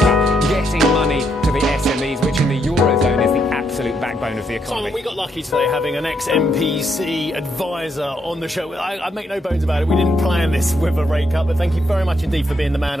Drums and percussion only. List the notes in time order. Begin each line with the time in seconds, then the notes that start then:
0.01 kick, closed hi-hat
0.26 maracas
0.41 snare, closed hi-hat, maracas
0.65 closed hi-hat, maracas
0.80 finger snap, snare, clap, closed hi-hat, maracas
1.04 maracas
1.20 closed hi-hat, maracas
1.43 kick, maracas
1.60 snare, maracas
1.83 snare, maracas
1.98 maracas
2.22 high tom, maracas
2.38 finger snap, mid tom, maracas
2.63 maracas
2.77 floor tom, maracas
3.01 floor tom, maracas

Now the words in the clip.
about, getting money to the SMEs, which in the Eurozone is the absolute backbone of the economy. Simon, we got lucky today having an ex MPC advisor on the show. I, I, make no bones about it. We didn't plan this with a rate cut, but thank you very much indeed for being the man